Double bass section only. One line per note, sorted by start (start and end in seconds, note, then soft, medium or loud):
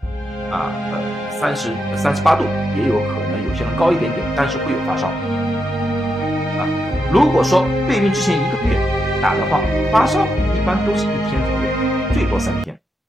0.02 1.71 F1 soft
1.76 3.49 G1 soft
3.49 5.18 G#1 soft
5.22 6.90 G1 soft
6.92 8.62 F1 medium
8.65 10.34 G1 medium
10.37 12.06 G#1 medium
12.11 12.64 G1 medium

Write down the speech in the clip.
啊，呃，三十三十八度也有可能，有些人高一点点，但是会有发烧。啊，如果说备孕之前一个月打的话，发烧一般都是一天左右，最多三天。